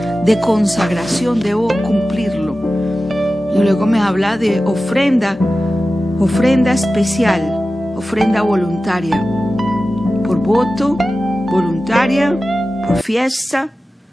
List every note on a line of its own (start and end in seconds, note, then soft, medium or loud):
0.00 1.66 B1 soft
0.00 1.66 B2 soft
0.00 0.77 F3 soft
0.00 0.77 D4 soft
0.00 0.78 B4 soft
0.00 0.78 D5 medium
0.00 0.31 F5 medium
0.31 1.66 E5 medium
0.77 1.49 F3 soft
0.77 1.49 D4 soft
0.77 1.49 B4 soft
0.77 1.49 D5 soft
1.70 5.36 D2 soft
1.70 5.36 D3 soft
1.70 2.42 F#3 soft
1.70 2.42 D4 soft
1.70 2.42 A4 soft
1.70 3.10 D5 medium
1.70 2.42 D5 medium
2.63 3.34 F#3 soft
2.63 3.34 D4 soft
2.63 3.35 A4 soft
2.63 3.35 C5 medium
3.11 4.91 D5 medium
3.56 4.27 F#3 medium
3.56 4.27 D4 soft
3.56 4.27 A4 soft
3.56 4.28 D5 medium
4.47 5.19 F#3 medium
4.47 5.19 D4 medium
4.47 5.19 A4 medium
4.47 5.20 C5 medium
5.40 9.08 E2 medium
5.40 9.08 E3 medium
5.40 6.12 G3 medium
5.40 6.12 E4 medium
5.40 6.12 B4 medium
5.40 6.13 E5 medium
6.32 7.05 G3 medium
6.32 7.05 E4 medium
6.32 7.05 B4 medium
6.32 7.05 E5 medium
6.83 7.27 E5 medium
7.26 7.98 G3 medium
7.26 7.98 E4 soft
7.26 7.98 B4 soft
7.26 8.21 E5 medium
7.26 7.99 G5 medium
8.19 8.91 G3 soft
8.19 8.91 E4 soft
8.19 8.92 B4 soft
8.19 8.92 D5 medium
8.19 9.12 G5 medium
9.12 12.84 A1 soft
9.12 12.84 A2 soft
9.12 9.84 G3 medium
9.12 9.84 C4 soft
9.12 9.84 A4 soft
9.12 9.85 E5 medium
9.12 9.56 A5 medium
9.59 10.49 B5 medium
10.05 10.78 G3 medium
10.05 10.78 C4 soft
10.05 10.78 A4 soft
10.05 10.78 E5 medium
10.55 10.97 A5 medium
10.99 11.72 G3 soft
10.99 11.72 C4 soft
10.99 11.72 A4 soft
10.99 11.72 G5 medium
10.99 11.48 G5 medium
11.48 12.38 A5 medium
11.93 12.66 G3 soft
11.93 12.66 C4 soft
11.93 12.67 A4 soft
11.93 12.42 D5 medium
11.93 12.67 E5 soft
12.42 13.01 F5 medium
12.87 13.01 B1 soft
12.87 13.01 B2 soft
12.87 13.01 F3 medium
12.87 13.01 D4 medium
12.87 13.01 B4 soft
12.87 13.01 D5 medium